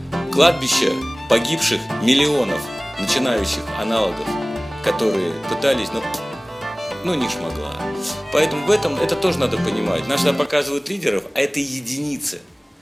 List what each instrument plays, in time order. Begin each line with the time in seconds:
Already playing: upright bass F1, steel-string acoustic guitar F2
0.12 steel-string acoustic guitar F3 G3 C4 G4, five-string banjo G3 C4 F4, mandolin A3 F4 C5 G5
0.27 steel-string acoustic guitar C4 G4, fiddle A5
0.41 upright bass C2, steel-string acoustic guitar B2, fiddle C6
0.71 steel-string acoustic guitar C3, five-string banjo G3 C4 F4, mandolin A3 F4 C5 G5
1.01 upright bass D2, steel-string acoustic guitar D3, fiddle D6
1.16 fiddle A5
1.30 steel-string acoustic guitar D3 A3 D4 F4, mandolin A3 F4 D5 A5, five-string banjo A3 D4, fiddle A5
1.60 upright bass A1, steel-string acoustic guitar A2
1.89 steel-string acoustic guitar D3 A3 D4 F4, mandolin A3 F4 D5 A5, five-string banjo A3 D4
2.05 steel-string acoustic guitar D4 F4
2.19 upright bass D2, steel-string acoustic guitar D3, five-string banjo G3
2.25 five-string banjo A3
2.35 five-string banjo D4, fiddle C5
2.48 steel-string acoustic guitar D3 A3 D4 F4, mandolin A3 F4 D5 A5, five-string banjo A3, fiddle D5
2.65 five-string banjo G4, fiddle E5
2.78 upright bass A1, steel-string acoustic guitar A2, five-string banjo A3, fiddle F5
2.94 five-string banjo D4, fiddle E5
3.07 steel-string acoustic guitar D3 A3 D4 F4, mandolin A3 F4 D5 A5, five-string banjo G4, fiddle C5
3.23 five-string banjo D4, fiddle B4
3.37 upright bass D2, steel-string acoustic guitar D3, five-string banjo A3, fiddle A4
3.53 fiddle D4, five-string banjo D4
3.66 steel-string acoustic guitar D3 A3 D4 F4, mandolin A3 F4 D5 A5, five-string banjo A3, fiddle F4
3.82 five-string banjo G4, fiddle A4
3.96 upright bass A1, steel-string acoustic guitar A2, five-string banjo A3, fiddle G4
4.12 five-string banjo D4, fiddle A4
4.25 steel-string acoustic guitar D3 A3 D4 F4, mandolin A3 F4 D5 A5, fiddle G4, five-string banjo G4
4.42 five-string banjo D4, fiddle E4
4.55 upright bass D2, steel-string acoustic guitar D3, five-string banjo D4, fiddle F4
4.70 five-string banjo D4, fiddle A4
4.84 steel-string acoustic guitar D3 A3 D4 F4, mandolin A3 F4 D5 A5, five-string banjo G4, fiddle B4
5.00 five-string banjo D4, fiddle D5
5.14 upright bass A1, steel-string acoustic guitar A2, five-string banjo G4, fiddle C5
5.30 five-string banjo D4, fiddle B4
5.43 steel-string acoustic guitar D3 A3 D4 F4, mandolin A3 F4 D5 A5, five-string banjo D4, fiddle A4
5.58 fiddle G4, five-string banjo G4
5.72 upright bass D2, steel-string acoustic guitar D3, five-string banjo A3, fiddle F4
5.88 five-string banjo G4, fiddle A4
6.01 steel-string acoustic guitar D3 A3 D4 F4, mandolin A3 F4 D5 A5, five-string banjo D4, fiddle C5
6.17 five-string banjo A3, fiddle B4
6.32 upright bass A1, steel-string acoustic guitar B2, five-string banjo G4, fiddle A4
6.48 five-string banjo A3, fiddle B4
6.61 steel-string acoustic guitar A2, mandolin A3 F4 D5 A5, five-string banjo D4, fiddle C5
6.77 five-string banjo A3, fiddle D5
6.90 upright bass G1, steel-string acoustic guitar G2, five-string banjo D4, fiddle B4
7.07 five-string banjo B3
7.20 steel-string acoustic guitar D3 G3 B3 G4, mandolin B3 G4 D5 A5, five-string banjo G4
7.36 five-string banjo D4
7.50 upright bass D2, steel-string acoustic guitar D3, five-string banjo G4
7.65 five-string banjo B3
7.79 steel-string acoustic guitar D3 G3 B3 G4, mandolin B3 G4 D5 A5, five-string banjo D4
7.95 steel-string acoustic guitar B3 G4, five-string banjo G4
8.09 upright bass G1, steel-string acoustic guitar G2, five-string banjo D3, fiddle D5
8.24 fiddle D#5
8.38 steel-string acoustic guitar D3 G3 B3 G4, mandolin B3 G4 D5 A5, five-string banjo D4, fiddle E5
8.53 five-string banjo G3, steel-string acoustic guitar B3 G4, fiddle F5
8.67 upright bass A1, steel-string acoustic guitar D3, five-string banjo B3, fiddle G5
8.83 five-string banjo D4, fiddle D5
8.96 upright bass G1, steel-string acoustic guitar D3 G3 B3 G4, five-string banjo G3, mandolin B3 G4 D5 A5, fiddle B4
9.12 five-string banjo D4, fiddle G4
9.26 upright bass F1, steel-string acoustic guitar F2, five-string banjo F4, fiddle A4
9.42 five-string banjo C4, fiddle C5
9.55 steel-string acoustic guitar F3 G3 C4 G4, mandolin A3 F4 C5 G5, five-string banjo G4, fiddle D5
9.71 five-string banjo F4, fiddle B4
9.86 upright bass C2, steel-string acoustic guitar A2, five-string banjo G4, fiddle C5
10.01 five-string banjo C4
10.15 steel-string acoustic guitar F3 G3 C4 G4, mandolin A3 F4 C5 G5, five-string banjo F4
10.31 steel-string acoustic guitar C4 G4, five-string banjo G4, fiddle E5